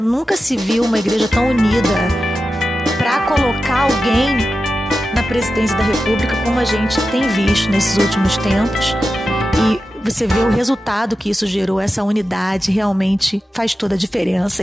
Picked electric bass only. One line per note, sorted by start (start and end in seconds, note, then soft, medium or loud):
1.33 1.55 A1 medium
1.58 1.69 A1 medium
1.71 2.04 A1 medium
2.09 2.97 E2 medium
3.37 4.03 G1 medium
4.14 4.36 G1 medium
4.39 5.05 G1 loud
5.16 5.38 F1 medium
5.41 5.64 F1 medium
5.68 5.79 F1 medium
5.81 6.14 F1 medium
6.20 7.07 C2 medium
7.48 8.13 A1 medium
8.25 8.47 A1 medium
8.50 9.16 A1 medium
9.26 9.49 A1 medium
9.53 9.67 A1 medium
10.30 10.54 A1 medium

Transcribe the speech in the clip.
Nunca se viu uma igreja tão unida para colocar alguém na presidência da República como a gente tem visto nesses últimos tempos. E você vê o resultado que isso gerou, essa unidade realmente faz toda a diferença.